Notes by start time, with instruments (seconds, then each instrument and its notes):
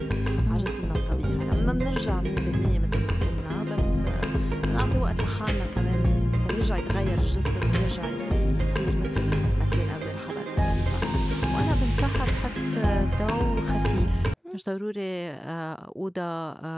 0.10 analog synth bass G#1, tine electric piano D#3 G#3 C4 G4, finger snap, cross-stick, shaker
0.26 clean electric guitar C4 G#4, finger snap, cross-stick, shaker
0.38 analog synth bass A#1, kick, low conga, shaker
0.55 shaker
0.66 clean electric guitar C4 G#4, finger snap, cross-stick, low bongo, shaker
0.83 analog synth bass G#1, shaker
0.95 clean electric guitar D#4 C5, kick, high bongo, shaker
1.11 analog synth bass C2, low bongo, shaker
1.23 analog synth bass G1, tine electric piano D#3 G#3 C4 G4, clean electric guitar C#4 A#4, shaker
1.40 clean electric guitar D#4 C5, shaker
1.51 analog synth bass F1, tine electric piano D#3 G#3 C4 F4, ambient pad D#3 G#3 C4 F4, clean electric guitar G#4 D#5, kick, low conga, shaker
1.68 shaker
1.80 clean electric guitar D#4 C5, low conga, shaker
1.96 tine electric piano D#3 G#3 C4 F4, finger snap, cross-stick, shaker
2.08 kick, high bongo, shaker
2.25 clean electric guitar C#4 A#4, shaker
2.36 analog synth bass C2, tine electric piano D#3 G#3 C4 F4, finger snap, cross-stick, shaker
2.53 clean electric guitar C4 G#4, mid tom, high bongo, shaker
2.65 analog synth bass G#1, kick, low conga, shaker
2.81 shaker
2.92 clean electric guitar C#4 A#4, finger snap, cross-stick, mid tom, low bongo, shaker
3.09 analog synth bass F1, finger snap, cross-stick, shaker
3.21 clean electric guitar D#4 C5, kick, high bongo, shaker
3.38 low bongo, shaker
3.49 tine electric piano D#3 G#3 C4 F4, clean electric guitar C4 G#4, shaker
3.66 clean electric guitar D#4 C5, shaker
3.78 analog synth bass F1, tine electric piano D#3 G#3 C4 F4, clean electric guitar G#4 D#5, kick, low conga, shaker
3.94 shaker
4.06 clean electric guitar D#4 C5, low conga, shaker
4.22 tine electric piano D#3 G#3 C4 F4, finger snap, cross-stick, shaker
4.34 kick, high bongo, shaker
4.51 clean electric guitar C#4 A#4, shaker
4.63 analog synth bass G#1, tine electric piano D#3 G#3 C4 F4, finger snap, cross-stick, shaker
4.79 clean electric guitar C4 G#4, finger snap, cross-stick, mid tom, high bongo, shaker
4.91 analog synth bass F1, kick, low conga, shaker
5.08 shaker
5.19 clean electric guitar C#4 A#4, finger snap, cross-stick, mid tom, low bongo, shaker
5.36 shaker
5.48 clean electric guitar D#4 C5, kick, clap, high bongo, shaker
5.64 low bongo, shaker
5.76 analog synth bass A#1, tine electric piano C#3 G#3 A#3 F4, ambient pad C#3 G#3 A#3, clean electric guitar C#4 G#4, shaker
5.93 clean electric guitar D#4 C5, shaker
6.04 tine electric piano C#3 G#3 A#3 F4, clean electric guitar F4 C#5, kick, swell, low conga, shaker
6.21 shaker
6.33 clean electric guitar D#4 C5, low conga, shaker
6.49 tine electric piano C#3 G#3 A#3 F4, finger snap, cross-stick, shaker
6.61 kick, high bongo, shaker
6.78 clean electric guitar C#4 A#4, shaker
6.89 analog synth bass G#1, tine electric piano C#3 G#3 A#3 F4, finger snap, cross-stick, shaker
7.06 clean electric guitar C4 G#4, mid tom, high bongo, shaker
7.18 analog synth bass C#2, kick, low conga, shaker
7.34 shaker
7.45 clean electric guitar C#4 A#4, finger snap, cross-stick, mid tom, low bongo, shaker
7.62 analog synth bass A#1, finger snap, cross-stick, shaker
7.74 clean electric guitar F4 C5, kick, clap, high bongo, shaker
7.91 low bongo, shaker
8.02 tine electric piano C#3 G#3 A#3 F4, clean electric guitar C#4 A#4, shaker
8.19 clean electric guitar F4 C#5, shaker
8.30 analog synth bass G#1, tine electric piano D#3 G#3 C4 G4, ambient pad D#3 C4 G4, clean electric guitar G4 D#5, kick, low conga, shaker
8.47 shaker
8.59 clean electric guitar D#4 C5, low conga, shaker
8.75 tine electric piano D#3 G#3 C4 G4, finger snap, cross-stick, shaker
8.87 kick, high bongo, shaker
9.04 clean electric guitar C#4 A#4, shaker
9.15 analog synth bass G#1, tine electric piano D#3 G#3 C4 G4, finger snap, cross-stick, open hi-hat, shaker
9.32 clean electric guitar C4 G#4, finger snap, cross-stick, mid tom, high bongo, shaker
9.44 analog synth bass G#1, kick, low conga, shaker
9.61 shaker
9.72 clean electric guitar C#4 A#4, finger snap, cross-stick, mid tom, low bongo, shaker
9.89 shaker
10.02 clean electric guitar D#4 C5
10.30 clean electric guitar C4 G#4
10.46 clean electric guitar D#4 C5
10.57 analog synth bass F1, tine electric piano D#3 G#3 C4 F4, ambient pad D#3 G#3 C4 F4, clean electric guitar G#4 D#5, flute G#5, kick, downlifter, low conga, shaker
10.74 shaker
10.86 clean electric guitar D#4 C5, low conga, shaker
11.02 tine electric piano D#3 G#3 C4 F4, flute A#5, finger snap, cross-stick, low bongo, shaker
11.14 kick, high bongo, shaker
11.31 clean electric guitar C#4 A#4, shaker
11.42 analog synth bass C2, tine electric piano D#3 G#3 C4 F4, flute G#5, finger snap, cross-stick, open hi-hat, shaker
11.59 clean electric guitar C4 G#4, mid tom, high bongo, shaker
11.71 analog synth bass G#1, kick, low conga, shaker
11.87 shaker
11.98 clean electric guitar C#4 A#4, finger snap, cross-stick, mid tom, low bongo, shaker
12.15 analog synth bass F1, finger snap, cross-stick, shaker
12.27 clean electric guitar D#4 C5, kick, clap, high bongo, shaker
12.44 low bongo, shaker
12.55 tine electric piano D#3 G#3 C4 F4, clean electric guitar C4 G#4, open hi-hat, shaker
12.72 clean electric guitar D#4 C5, shaker
12.83 analog synth bass F1, tine electric piano D#3 G#3 C4 F4, ambient pad A#3, clean electric guitar G#4 D#5, flute G#5, kick, low conga, shaker
13.00 shaker
13.12 clean electric guitar D#4 C5, low conga, shaker
13.28 tine electric piano D#3 G#3 C4 F4, flute A#5, finger snap, cross-stick, low bongo, shaker
13.40 kick, high bongo, shaker
13.57 clean electric guitar C#4 A#4, shaker
13.68 analog synth bass G#1, tine electric piano D#3 G#3 C4 F4, flute G#5, open hi-hat, shaker
13.85 clean electric guitar C4 G#4, finger snap, cross-stick, mid tom, high bongo, shaker
13.97 analog synth bass F1, kick, low conga, shaker
14.13 shaker
14.25 clean electric guitar C#4 A#4, finger snap, cross-stick, mid tom, low bongo, shaker